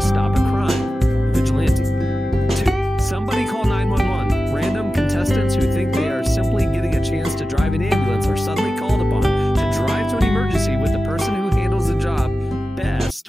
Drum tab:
SH |x-x-x-x-x-xx----|x-x-x-x-x-xxx-xx|x-x-x-xxx-x-x-x-|x-x-x-x-x-xxx-x-|
SD |----o----------o|----r-------r---|----r-------r---|----r-------r---|
BD |--o---o---o-----|o-o---o-o-o-----|--o---o-o-o---o-|--o---o-o-o---o-|

SH |x-x-x-x-x-x-----|
SD |----r----------o|
BD |--o---o---o-----|